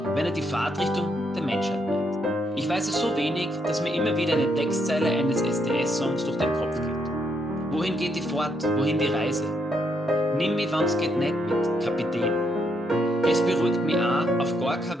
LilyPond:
<<
  \new Staff \with { instrumentName = "Grand piano" } { \time 3/4 \key ees \major \tempo 4 = 85 << { d''4 g''4 f''8 d''8 | c''4 f''4 ees''8 c''8 | bes'4 bes'8 aes'8 bes'4 | ees''2 r4 |
\key aes \major c''8 c''4 ees''8 ees''4 | c''4 bes'4 c''8. r16 | bes'8 bes'4 des''8 des''4 | } \\ { g'4 b'4 b'8 f'8 | ees'4 aes'4 aes'8 ees'8 | ees'4 d'8 c'8 d'4 | g'2 r4 |
<ees' aes'>8 <ees' aes'>4. <aes' c''>4 | <f' aes'>4 f'4 <f' aes'>4 | <des' f'>8 <des' f'>4. f'4 | } >> }
  \new Staff \with { instrumentName = "Grand piano" } { \clef bass \time 3/4 \key ees \major g,8 d8 g8 b8 g8 d'8 | aes,8 ees8 c'8 ees8 c'8 aes,8 | bes,8 g8 bes,8 f8 bes8 f8 | ees,8 bes,8 ees8 g8 ees8 bes8 |
\key aes \major aes,8 ees8 c'8 ees8 c'8 ees8 | aes,8 f8 aes8 c'8 f8 aes8 | bes,8 f8 bes,8 f8 bes,8 f8 | }
>>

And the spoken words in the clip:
wenn er die Fahrtrichtung der Menschheit meint. Ich weiß es so wenig, dass mir immer wieder eine Textzeile eines STS-Songs durch den Kopf geht. Wohin geht die fort? Wohin die Reise? Nimm mi, wann's geht net mit, Kapitän. Es beruhigt mi auch auf gar keine